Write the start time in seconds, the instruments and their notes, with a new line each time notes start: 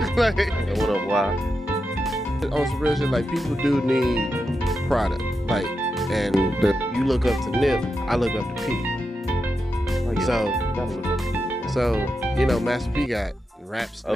Already playing: steel-string acoustic guitar F2 F3 C4 F4
0.08 upright bass F1, clean electric guitar C5
0.22 steel-string acoustic guitar A3, muted conga
0.36 upright bass D2, low agogo
0.50 upright bass F1, steel-string acoustic guitar C4, clean electric guitar C5
0.80 steel-string acoustic guitar F3, clean electric guitar A4, muted conga, high conga
0.94 clean electric guitar C5, low agogo
1.09 steel-string acoustic guitar C3, clean electric guitar A5, muted conga
1.24 upright bass F1, clean electric guitar A4
1.38 muted steel-string acoustic guitar stroke, low agogo
1.68 upright bass G2, steel-string acoustic guitar A2, clean electric guitar A4, high conga, low agogo
1.83 clean electric guitar C5
1.97 steel-string acoustic guitar A#2, clean electric guitar A5, high conga
2.13 clean electric guitar A4
2.25 upright bass C2, steel-string acoustic guitar C3, muted conga, low agogo
2.42 upright bass C2
2.56 steel-string acoustic guitar C4, clean electric guitar G4, muted conga
2.69 upright bass A2, low agogo
2.86 upright bass C2, steel-string acoustic guitar F4, clean electric guitar G5
3.01 clean electric guitar C5
3.16 steel-string acoustic guitar F3, muted conga, high conga
3.29 low agogo
3.45 upright bass A#1, steel-string acoustic guitar A#2, muted conga, low conga
3.59 upright bass A#1, clean electric guitar C5
3.73 steel-string acoustic guitar C4, high conga, low agogo
3.88 clean electric guitar A#4
4.02 upright bass A#1, steel-string acoustic guitar D4, clean electric guitar C5, high conga, low agogo
4.17 clean electric guitar A#5, high conga
4.32 steel-string acoustic guitar F3, clean electric guitar A#4, low conga
4.47 low conga
4.61 upright bass F1, steel-string acoustic guitar F2, clean electric guitar A4, muted conga, low agogo
4.76 upright bass F1, clean electric guitar C5
4.91 steel-string acoustic guitar A3, muted conga
5.05 upright bass D2, low agogo
5.20 upright bass F1, steel-string acoustic guitar C4, clean electric guitar C5
5.48 steel-string acoustic guitar F3, clean electric guitar A4, muted conga, high conga
5.64 clean electric guitar C5, low agogo
5.78 steel-string acoustic guitar C3, clean electric guitar A5, muted conga
5.93 upright bass F1, clean electric guitar A4
6.07 steel-string acoustic guitar F3, low agogo
6.36 upright bass A#1, steel-string acoustic guitar C4, clean electric guitar A4, high conga, low agogo
6.52 clean electric guitar C5
6.66 steel-string acoustic guitar A4, clean electric guitar A5
6.81 clean electric guitar A4
6.94 upright bass C2, steel-string acoustic guitar C3, muted conga, low agogo
7.10 upright bass C2
7.24 steel-string acoustic guitar C4, clean electric guitar G4, muted conga
7.38 upright bass A2, low agogo
7.53 upright bass A1, steel-string acoustic guitar F4, clean electric guitar G5
7.69 clean electric guitar G4
7.82 steel-string acoustic guitar F3, muted conga, high conga
7.97 low agogo
8.11 upright bass A#1, steel-string acoustic guitar A#2, muted conga, low conga
8.27 upright bass A#1, clean electric guitar C5
8.40 steel-string acoustic guitar C4, high conga, low agogo
8.56 clean electric guitar A#4
8.70 upright bass A#1, steel-string acoustic guitar D4, clean electric guitar C5, high conga, low agogo
8.85 clean electric guitar A#5
8.98 steel-string acoustic guitar F3
9.28 upright bass F1, steel-string acoustic guitar F2, clean electric guitar A4, muted conga, low agogo
9.44 upright bass F1, clean electric guitar C5
9.58 steel-string acoustic guitar A3, muted conga
9.73 upright bass D2, low agogo
9.87 upright bass F1, steel-string acoustic guitar C4, clean electric guitar C5
10.16 steel-string acoustic guitar F3, clean electric guitar A4, muted conga, high conga
10.31 clean electric guitar C5, low agogo
10.46 steel-string acoustic guitar C3, clean electric guitar A5, muted conga
10.60 upright bass F1, clean electric guitar A4
10.75 steel-string acoustic guitar F3, low agogo
11.04 upright bass F1, steel-string acoustic guitar C4, clean electric guitar A4, high conga, low agogo
11.20 clean electric guitar C5
11.34 steel-string acoustic guitar A4, clean electric guitar A5, high conga
11.50 clean electric guitar A4
11.63 upright bass C2, steel-string acoustic guitar C3, muted conga, low agogo
11.79 upright bass C2
11.92 steel-string acoustic guitar C4, clean electric guitar G4, muted conga
12.07 upright bass A2, low agogo
12.22 upright bass C2, steel-string acoustic guitar F4, clean electric guitar G5
12.37 clean electric guitar G4
12.51 steel-string acoustic guitar F3, muted conga, high conga
12.66 low agogo
12.80 upright bass A#1, steel-string acoustic guitar A#2, muted conga
12.95 upright bass A#1, clean electric guitar C5